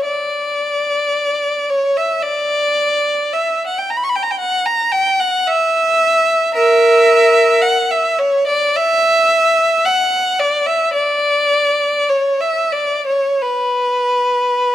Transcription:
0.05 1.66 D5 medium
1.70 1.97 C#5 medium
1.97 2.24 E5 medium
2.23 3.33 D5 medium
3.33 3.66 E5 medium
3.66 3.79 F#5 medium
3.78 3.88 G5 medium
3.90 3.97 A#5 medium
3.97 4.03 B5 medium
4.04 4.10 C#6 medium
4.09 4.16 B5 medium
4.16 4.23 G5 medium
4.23 4.31 A#5 medium
4.31 4.40 G5 medium
4.39 4.66 F#5 medium
4.66 4.93 A#5 medium
4.92 5.19 G5 medium
5.20 5.46 F#5 medium
5.47 6.53 E5 medium
6.54 7.57 A#4 medium
6.54 7.60 E5 medium
7.62 7.89 F#5 medium
7.90 8.18 E5 medium
8.19 8.47 C#5 medium
8.47 8.74 D5 medium
8.76 9.86 E5 medium
9.85 10.39 F#5 medium
10.39 10.66 D5 medium
10.66 10.93 E5 medium
10.93 12.06 D5 medium
12.09 12.40 C#5 medium
12.40 12.72 E5 medium
12.72 13.05 D5 medium
13.06 13.40 C#5 medium
13.42 14.74 B4 medium

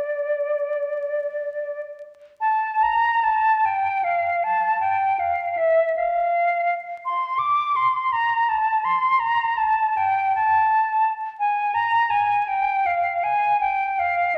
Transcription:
0.00 1.80 D5 medium
2.41 2.84 A5 medium
2.83 3.25 A#5 medium
3.23 3.67 A5 medium
3.65 4.05 G5 medium
4.04 4.45 F5 medium
4.44 4.80 A5 medium
4.80 5.21 G5 medium
5.19 5.59 F5 medium
5.57 5.95 E5 medium
5.96 6.74 F5 medium
7.05 7.40 C6 medium
7.39 7.77 D6 medium
7.76 8.14 C6 medium
8.12 8.50 A#5 medium
8.48 8.86 A5 medium
8.84 9.21 C6 medium
9.19 9.58 A#5 medium
9.57 9.98 A5 medium
9.97 10.34 G5 medium
10.35 11.13 A5 medium
11.39 11.76 G#5 medium
11.74 12.12 A#5 medium
12.10 12.49 G#5 medium
12.48 12.87 G5 medium
12.86 13.25 F5 medium
13.23 13.60 G#5 medium
13.60 14.00 G5 medium
13.99 14.36 F5 medium

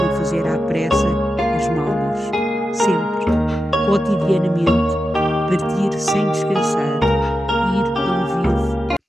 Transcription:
0.00 0.88 C#2 medium
0.00 3.24 C#3 medium
0.00 0.90 G#3 soft
0.00 0.90 C#5 medium
0.44 1.37 A#3 soft
0.91 3.24 C#2 medium
0.91 1.85 G#3 soft
0.91 1.40 C#5 medium
1.39 2.33 A#3 soft
1.39 2.33 F4 medium
1.86 2.80 G#3 soft
2.33 3.25 A#3 soft
2.33 2.82 G#4 medium
2.80 3.27 G#3 soft
2.80 3.70 A#4 medium
3.27 4.64 D#2 medium
3.27 4.20 D#3 medium
3.73 4.67 A#3 soft
3.73 4.66 C#5 medium
4.21 5.13 D#3 soft
4.67 6.99 D#2 medium
4.67 5.61 A#3 soft
4.67 5.15 C#5 medium
5.14 6.08 D#3 soft
5.14 6.07 G4 medium
5.62 6.54 A#3 soft
6.08 7.00 D#3 soft
6.08 6.55 G4 medium
6.55 7.01 A#3 soft
6.55 6.99 G#4 medium
7.02 8.40 C#2 medium
7.02 8.97 C#3 medium
7.02 7.48 A#4 medium
7.49 8.44 A#3 soft
7.49 7.93 A#4 medium
7.96 8.91 C#4 soft
7.96 8.88 G4 medium
8.44 8.97 C#2 medium
8.44 8.97 A#3 soft
8.90 8.97 C#4 soft
8.90 8.97 F4 medium

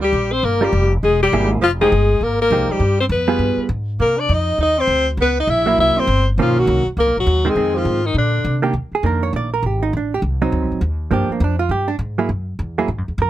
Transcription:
0.00 0.12 D2 medium
0.00 0.34 G3 medium
0.04 0.34 G4 medium
0.13 0.42 A#1 medium
0.32 0.46 C4 medium
0.32 0.46 C5 loud
0.43 0.72 G1 medium
0.43 0.63 A#3 medium
0.43 0.66 A#4 medium
0.61 0.72 G3 medium
0.61 0.91 G3 medium
0.61 0.72 C#4 medium
0.61 0.72 F4 medium
0.61 0.93 G4 medium
0.61 0.72 A#4 medium
0.73 1.02 F1 medium
1.03 1.32 E1 medium
1.03 1.20 G#3 medium
1.03 1.21 G#4 loud
1.23 1.50 G3 medium
1.23 1.50 G4 medium
1.32 1.61 G#1 medium
1.32 1.63 A#3 medium
1.32 1.63 E4 medium
1.32 1.63 G#4 medium
1.62 1.91 F1 medium
1.62 1.70 F3 medium
1.62 1.71 F4 medium
1.81 1.91 F3 medium
1.81 2.25 G#3 medium
1.81 1.91 G#3 medium
1.81 1.91 D#4 medium
1.81 1.92 G4 medium
1.81 2.25 G#4 medium
1.92 2.20 G1 medium
2.21 2.50 G#1 medium
2.21 2.40 A#3 medium
2.21 2.41 A#4 loud
2.41 2.72 A#3 medium
2.41 2.73 A#4 loud
2.51 2.68 C2 loud
2.51 2.81 F3 medium
2.51 2.82 G#3 medium
2.51 2.82 D#4 medium
2.51 2.82 G4 medium
2.69 3.00 G3 medium
2.69 3.00 G4 medium
2.69 muted upright bass stroke soft
2.80 3.09 G2 medium
3.00 3.06 C4 medium
3.00 3.05 C5 medium
3.09 3.38 F2 loud
3.09 3.67 B3 medium
3.09 3.67 B4 medium
3.28 3.67 G3 medium
3.28 3.67 B3 medium
3.28 3.67 F4 medium
3.28 3.68 G#4 medium
3.39 3.57 G2 medium
3.57 muted upright bass stroke soft
3.69 3.98 G#2 medium
4.00 4.29 C3 medium
4.00 4.19 A#3 medium
4.00 4.21 A#4 medium
4.18 4.32 D4 medium
4.18 4.35 D5 medium
4.29 4.58 F2 medium
4.29 4.60 D#4 medium
4.34 4.61 D#5 loud
4.58 4.87 D#2 medium
4.58 4.80 D#4 medium
4.63 4.82 D#5 medium
4.78 5.08 C4 medium
4.78 5.09 C5 loud
4.87 5.17 D2 medium
5.17 5.47 C#2 medium
5.17 5.37 B3 medium
5.22 5.37 B4 loud
5.40 5.51 D#4 medium
5.40 5.52 D#5 loud
5.47 5.77 A#1 medium
5.47 5.79 E4 medium
5.47 5.79 E5 loud
5.66 6.05 F#3 medium
5.66 6.05 A#3 medium
5.66 6.06 E4 medium
5.78 5.95 C2 medium
5.78 5.99 E4 medium
5.78 6.01 E5 loud
5.97 6.26 C4 medium
5.97 6.28 C5 medium
6.07 6.36 G1 loud
6.38 6.66 B1 medium
6.38 6.82 D#3 medium
6.38 6.61 F3 medium
6.38 6.83 A#3 medium
6.38 6.83 C#4 medium
6.42 6.61 F4 medium
6.59 6.87 F#3 medium
6.59 6.87 F#4 loud
6.67 6.84 C2 medium
6.86 muted upright bass stroke soft
6.97 7.06 C#2 medium
6.97 7.15 A#3 medium
6.97 7.15 A#4 loud
7.06 7.16 B1 medium
7.17 7.26 A#1 medium
7.17 7.52 F#3 medium
7.17 7.51 F#4 medium
7.27 7.55 D#2 medium
7.45 7.55 D#3 medium
7.45 7.55 G#3 medium
7.45 7.56 C4 medium
7.50 7.76 G#3 medium
7.50 7.79 G#4 medium
7.56 7.84 F2 medium
7.56 8.00 D#3 medium
7.56 8.00 G#3 medium
7.56 8.01 C4 medium
7.75 8.07 F3 medium
7.75 8.08 F4 medium
7.85 8.14 G#2 medium
8.05 8.15 D#3 medium
8.05 8.16 D#4 medium
8.14 8.43 A#2 medium
8.14 8.60 D3 medium
8.14 8.61 D4 medium
8.45 8.73 C3 medium
8.62 8.73 D#3 medium
8.62 8.73 A#3 medium
8.62 8.73 D4 medium
8.62 8.73 G4 medium
8.73 8.91 D#2 medium
8.92 9.05 G#4 medium
8.92 muted upright bass stroke soft
9.03 9.32 F2 medium
9.03 9.48 D#3 medium
9.03 9.48 A#3 medium
9.03 9.48 D4 medium
9.03 9.23 A#4 medium
9.23 9.34 C#5 medium
9.33 9.62 A#1 medium
9.33 9.53 D5 medium
9.54 9.64 A#4 medium
9.63 9.92 G#1 medium
9.63 9.83 G4 medium
9.83 9.93 D#4 medium
9.93 10.21 A1 medium
9.93 10.13 D4 medium
10.14 10.20 G4 medium
10.22 10.51 C2 medium
10.42 10.80 F#3 medium
10.42 10.80 C4 medium
10.42 10.80 D#4 medium
10.52 10.62 D2 medium
10.62 10.71 C2 medium
10.72 10.80 A1 medium
10.81 11.10 D#2 medium
11.11 11.28 G2 medium
11.11 11.55 F3 medium
11.11 11.31 A#3 medium
11.11 11.43 D4 medium
11.11 11.30 G4 medium
11.29 11.42 A#3 medium
11.29 muted upright bass stroke soft
11.40 11.69 F2 medium
11.40 11.59 D4 medium
11.59 11.70 F4 medium
11.69 11.98 G2 medium
11.69 11.89 G4 medium
11.88 11.95 D4 medium
11.99 12.28 G#2 medium
12.18 12.29 F#3 medium
12.18 12.29 A#3 medium
12.18 12.29 E4 medium
12.18 12.29 G#4 medium
12.29 12.58 F#2 medium
12.59 12.88 E2 medium
12.78 12.88 F#3 medium
12.78 12.88 A#3 medium
12.78 12.89 E4 medium
12.78 12.88 G#4 medium
12.88 12.98 G#2 medium
12.98 13.08 F#2 medium
13.08 13.17 E2 medium
13.18 13.29 F#2 medium
13.18 13.29 A#4 medium

